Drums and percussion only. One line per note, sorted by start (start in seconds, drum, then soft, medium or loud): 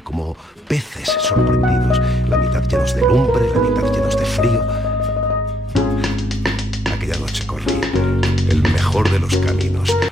5.76 closed hi-hat soft
6.04 cross-stick medium
6.04 closed hi-hat medium
6.18 closed hi-hat medium
6.31 closed hi-hat medium
6.46 cross-stick medium
6.59 closed hi-hat medium
6.73 closed hi-hat medium
6.86 cross-stick medium
6.86 closed hi-hat soft
7.14 closed hi-hat medium
7.28 closed hi-hat medium
7.41 closed hi-hat medium
7.68 closed hi-hat medium
7.83 cross-stick medium
7.83 closed hi-hat medium
7.96 closed hi-hat medium
8.23 cross-stick medium
8.23 closed hi-hat medium
8.38 closed hi-hat medium
8.51 closed hi-hat medium
8.65 cross-stick medium
8.78 closed hi-hat medium
8.92 closed hi-hat soft
9.05 cross-stick medium
9.05 closed hi-hat soft
9.33 closed hi-hat medium
9.48 closed hi-hat medium
9.61 closed hi-hat soft
9.88 closed hi-hat medium
10.02 cross-stick medium
10.02 closed hi-hat medium